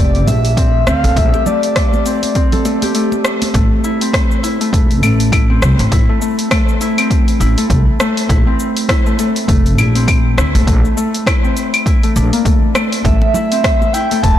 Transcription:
Already playing: F1 A3 C4 G4 A4 D5
0.15 open hi-hat, high conga
0.27 A#1 E5, open hi-hat, muted conga, low conga, cabasa
0.45 open hi-hat, cabasa
0.57 C4, kick, open hi-hat, cabasa
0.87 D2 C4 F5, cross-stick, muted conga, cabasa
1.04 A#1 A4, open hi-hat, cabasa
1.16 A#1 A3 E5, kick, open hi-hat, low conga, cabasa
1.33 G4, muted conga, cabasa
1.46 A3 D5, low conga, cabasa
1.63 open hi-hat, cabasa
1.76 kick, cross-stick, open hi-hat, cabasa
1.93 high conga, cabasa
2.05 C4, open hi-hat, cabasa
2.23 open hi-hat, high conga, cabasa
2.35 C4, kick, open hi-hat, cabasa
2.52 A4, open hi-hat, low conga, cabasa
2.65 A3, open hi-hat, muted conga, cabasa
2.82 G4, open hi-hat, high conga, cabasa
2.95 A3, open hi-hat, cabasa
3.12 muted conga, cabasa
3.25 cross-stick, cabasa
3.42 open hi-hat, muted conga, cabasa
3.54 A1 A3, kick, open hi-hat, cabasa
3.84 E4, cabasa
4.01 C4, open hi-hat, cabasa
4.13 kick, cross-stick, open hi-hat, cabasa
4.31 cabasa
4.43 E4, open hi-hat, cabasa
4.61 A3, open hi-hat, cabasa
4.73 E1 A3, kick, open hi-hat, cabasa
4.91 open hi-hat, cabasa
5.03 A1 A3, open hi-hat, cabasa, claves
5.20 open hi-hat, cabasa
5.32 E4, kick, open hi-hat, cabasa, claves
5.50 C4
5.62 C2, cross-stick, cabasa
5.79 A1, open hi-hat, cabasa
5.92 A1 E4, kick, open hi-hat, cabasa
6.09 A3
6.21 A3, cabasa
6.39 open hi-hat, cabasa
6.51 A3, kick, cross-stick, open hi-hat, cabasa, claves
6.69 cabasa
6.81 E4, open hi-hat, cabasa
6.98 C4, open hi-hat, cabasa, claves
7.10 kick, open hi-hat, cabasa
7.28 open hi-hat, cabasa
7.40 A1 E4, open hi-hat, cabasa
7.58 A3, open hi-hat, cabasa
7.70 C2 A3, kick, open hi-hat, cabasa
8.00 A3, cross-stick, cabasa
8.17 open hi-hat, cabasa
8.29 A#1 E4, kick, open hi-hat, cabasa
8.47 C4
8.60 cabasa
8.77 open hi-hat, cabasa
8.89 E4, kick, cross-stick, open hi-hat, cabasa
9.06 A3, cabasa
9.19 A3, open hi-hat, cabasa
9.36 open hi-hat, cabasa
9.48 F1 A3, kick, open hi-hat, cabasa
9.66 open hi-hat, cabasa
9.78 A#1 E4, open hi-hat, cabasa, claves
9.95 C4, open hi-hat, cabasa
10.08 kick, open hi-hat, cabasa, claves
10.37 D2 E4, cross-stick, cabasa
10.55 A#1 A3, open hi-hat, cabasa
10.67 A#1 A3, kick, open hi-hat, cabasa
10.85 cabasa
10.97 A3, cabasa
11.14 open hi-hat, cabasa
11.27 E4, kick, cross-stick, open hi-hat, cabasa, claves
11.44 C4, cabasa
11.57 open hi-hat, cabasa
11.74 open hi-hat, cabasa, claves
11.86 E4, kick, open hi-hat, cabasa
12.03 A3, open hi-hat, cabasa
12.16 A#1 D4, open hi-hat, cabasa
12.33 A#3, open hi-hat, cabasa
12.45 D2 A3, kick, open hi-hat, cabasa
12.75 A3, cross-stick, cabasa, claves
12.92 open hi-hat, cabasa
13.05 A1 A3 E5, kick, open hi-hat, low conga, cabasa
13.22 muted conga
13.34 E4, high conga, low conga, cabasa
13.52 C4, open hi-hat, cabasa
13.64 kick, cross-stick, open hi-hat, cabasa
13.82 high conga, cabasa
13.93 E4 G5, open hi-hat, cabasa
14.11 A3, open hi-hat, high conga, cabasa
14.23 E1 A3 A5, kick, open hi-hat, cabasa

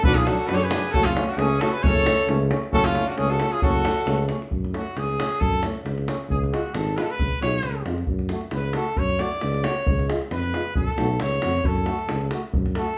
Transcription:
0.04 B1 F#3 D4 F#4 B4, davul low
0.15 F4 G#4, davul high
0.26 F#3 D4 F#4 A4, davul high
0.39 davul high
0.47 F#2 F#3 D4 F#4 B4, davul high
0.54 A4 C#5
0.61 G#4 B4, davul high
0.71 F#3 D4, davul high
0.91 F#1 C#4 F#4 A4, davul low
0.96 A3
1.05 C#4 F4
1.17 A3 C#4, davul high
1.27 D4 F#4, davul high
1.37 C#2 A3 C#4 G#4, davul high
1.60 A3 C#4 F#4 A4, davul high
1.72 G#4 B4
1.83 F#1 A3 C#4 A4 C#5, davul low
2.06 A3 C#4, davul high
2.19 davul high
2.28 C#2 A3 C#4, davul high
2.50 A3 C#4, davul high
2.63 davul high
2.72 F#1 A3 C#4 F#4 A4, davul low
2.85 C#4 F4
2.94 A3 C#4, davul high
3.07 D4 F#4, davul high
3.16 C#2 A3 C#4 G#4, davul high
3.30 F#4 A4
3.40 A3 C#4, davul high
3.52 F4 G#4, davul high
3.62 F#1 A3 C#4 F#4 A4, davul low
3.84 A3 C#4, davul high
3.97 davul high
4.06 C#2 A3 C#4, davul high
4.19 davul high
4.29 A3 C#4, davul high
4.42 davul high
4.51 F#2, davul low
4.64 davul high
4.73 A3 C#4 F#4, davul high
4.87 davul high
4.96 C#2 G#4, davul high
5.09 davul high
5.18 A3 C#4, davul high
5.40 F#2 A4, davul low
5.53 davul high
5.62 A3 C#4, davul high
5.75 davul high
5.85 C#2, davul high
5.98 davul high
6.08 A3 C#4, davul high
6.29 C#2 G#4, davul low
6.44 davul high
6.52 G#3 F4 F#4, davul high
6.66 davul high
6.73 G#1 A4, davul high
6.88 davul high
6.97 G#3 F4 B4, davul high
7.03 A4
7.11 B4
7.19 C#2, davul low
7.41 B1 G#3 F4 C#5, davul high
7.63 C#2, davul high
7.86 F2 G#3 F4, davul high
7.98 davul high
8.07 F#2, davul low
8.19 davul high
8.29 A3 F#4, davul high
8.41 davul high
8.51 C#2 B4, davul high
8.64 davul high
8.73 A3 F#4 A4, davul high
8.96 F#2 C#5, davul low
9.09 davul high
9.19 A3 F#4 D5, davul high
9.32 davul high
9.41 C#2, davul high
9.54 davul high
9.64 A3 F#4 C#5, davul high
9.87 C#2, davul low
9.99 davul high
10.08 G#3 F4, davul high
10.21 davul high
10.31 F2 B4, davul high
10.43 davul high
10.53 G#3 F4, davul high
10.75 F#2 A4, davul low
10.88 davul high
10.98 B1 A3 F#4, davul high
11.20 C#2 C#5, davul high
11.32 davul high
11.42 F2 A3 F#4, davul high
11.54 davul high
11.64 F#2 A4, davul low
11.76 davul high
11.86 A3 F#4, davul high
11.99 davul high
12.09 C#2, davul high
12.21 davul high
12.31 A3 F#4, davul high
12.53 F#2, davul low
12.66 davul high
12.75 A3 F#4 A4, davul high
12.89 davul high

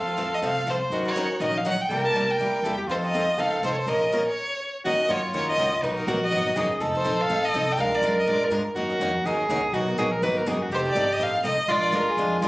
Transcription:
Already playing: F2 F3 C4 F4 A4 C5 F5
0.06 C4 F4 A4
0.17 F3 A3 C4 F4 A4 C5
0.34 D#5
0.42 C2 F3 A3 C4 F4 A4 C5 F5
0.67 F3 A3 C4 F4 A4 C5
0.90 D#2 D#3 F#3 C#4 D#4 F#4 A#4
1.05 C#4 D#4 A#4 C#5
1.16 D#3 F#3 C#4 D#4 A#4
1.40 A#1 D#3 F#3 C#4 D#4 A#4 D#5
1.57 F5
1.65 D#3 F#3 C#4 D#4 A#4 F#5
1.81 G5
1.89 C2 C3 G3 A#3 E4 G4 A#4
2.04 A#3 E4 G4 A5
2.14 C2 C3 G3 A#3 E4 G4
2.31 G5
2.38 D2 C3 G3 A#3 E4 G4
2.63 E2 C3 G3 A#3 E4 G4 A4
2.77 G4
2.87 F2 F3 C4 D#4 F4 A4 C5
3.02 C4 D#4 A4 D#5
3.13 F3 C4 D#4 A4
3.37 C#2 F3 C4 D#4 A4 F5
3.63 C2 F3 C4 D#4 A4 C5
3.74 C#5
3.80 C5
3.87 A#1 F3 A#3 C#4 F4 A#4 D#5
4.01 C#4 F4 A#4
4.12 F3 A#3 C#4 F4 A#4
4.29 C#5
4.85 D#3 F#3 A#3 C#4 D#4 F#4 A#4 D#5
4.98 C#4 D#4 A#4
5.09 F#2 D#3 F#3 A#3 C#4 D#4 F4 F#4 A#4 C#5
5.33 D#2 D#3 F#3 A#3 C#4 D#4 F#4 A#4 C#5
5.49 D#5
5.58 C#2 D#3 F#3 A#3 C#4 D#4 F#4 A#4
5.83 B1 B2 D#3 F#3 A#3 B3 D#4 F#4 A#4 B4
5.97 A#3 D#4 F#4 A#4
6.07 A#1 B2 D#3 F#3 A#3 B3 D#4 F#4 A#4
6.23 D#5
6.31 G#1 B2 D#3 F#3 A#3 B3 D#4 F#4 A#4
6.56 F#1 B2 D#3 F#3 A#3 B3 D#4 F#4 G#4 A#4
6.80 F1 F3 C4 D#4 A4
6.95 C4 D#4 A4 C5
7.05 A#1 F3 C4 D#4 A4
7.21 F5
7.30 A1 F3 C4 D#4 A4
7.45 D#5
7.53 C2 F3 C4 D#4 A4
7.72 G5
7.77 D2 F3 G#3 D4 F4 A#4 F5
7.91 D4 F4 A#4
7.95 D5
8.02 F#2 F3 G#3 D4 F4 A#4
8.20 D#5
8.26 A#2 F3 G#3 D4 F4 A#4
8.31 D5
8.44 A#4
8.50 G#2 F3 G#3 D4 F4 A#4
8.75 F#2 D#3 F#3 A#3 C#4 D#4 F#4 A#4
8.90 C#4 D#4 A#4
9.00 F2 D#3 F#3 A#3 C#4 D#4 F#4 A#4
9.24 D#2 D#3 F#3 A#3 C#4 D#4 F#4 G#4 A#4
9.49 C#2 D#3 F#3 A#3 C#4 D#4 F#4 A#4
9.73 B1 B2 D#3 F#3 A#3 B3 D#4 F#4 A#4
9.87 A#3 D#4 F#4
9.98 A#1 B2 D#3 F#3 A#3 B3 D#4 F#4 G#4 A#4
10.12 A#4
10.22 G#1 B2 D#3 F#3 A#3 B3 D#4 F#4 A#4 B4
10.37 A#4
10.46 F#1 B2 D#3 F#3 A#3 B3 D#4 F#4 G#4 A#4
10.62 F#4
10.70 F1 F3 C4 D#4 G4 A4
10.75 C5
10.85 C4 D#4 A4 D5
10.95 G1 F3 C4 D#4 A4
11.13 D#5
11.19 A1 F3 C4 D#4 A4 F5
11.44 C2 F3 C4 D#4 A4 D#5
11.57 muted upright bass stroke
11.68 A#1 F3 G#3 D4 F4 A#4 D5
11.81 D4 F4 A#4
11.92 D2 F3 G#3 D4 F4 A#4
12.09 G#4
12.17 F2 F3 G#3 D4 F4 A#4
12.41 G#2 F3 G#3 D4 F4 A#4

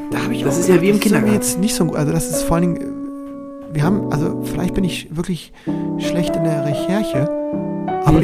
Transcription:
Already playing: D4 D5
0.10 B2 A3 D4
0.48 C#4 C#5
1.22 B3 B4
2.33 C#4 C#5
3.81 B2 A3 D4
5.67 E3 G3 D4
6.03 D4 D5
6.27 E4 E5
6.72 D#5
6.77 E4 E5
7.14 D4 D5
7.52 E3 G3 D4
7.88 F#4 F#5

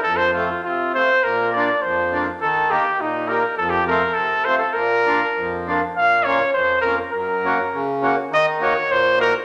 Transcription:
0.03 F2 A4
0.17 C5
0.33 A3 C4 F4
0.63 C3 F4
0.94 A3 C4 F4 C5
1.24 A#2 A#4
1.52 A#3 D4 D5
1.56 F4
1.82 F2 C5
2.12 A#3 D4 F4
2.41 D#3 A4
2.70 A#3 D#4 G4
2.99 A#2 D#4
3.28 A#3 D#4 G4 A#4
3.57 F2 A4
3.70 G4
3.87 A3 C4 F4 A#4
4.14 C3 A4
4.45 A3 C4 F4 C5
4.58 A4
4.73 A#2 A#4
5.06 A#3 D4 F4
5.36 F2
5.66 A#3 D4 F4
5.95 A#2 F5
6.25 A#3 C#4 F4 C#5
6.53 F2 C5
6.81 A#3 A#4
6.86 C#4 F4
7.12 F#2 A#4
7.44 A#3 C#4 F#4
7.73 C#3
8.02 A#3 C#4 F#4
8.31 D#3 D#5
8.60 A#3 D#4 F#4 C#5
8.90 A#2 C5
9.18 A#3 D#4 F#4 A#4

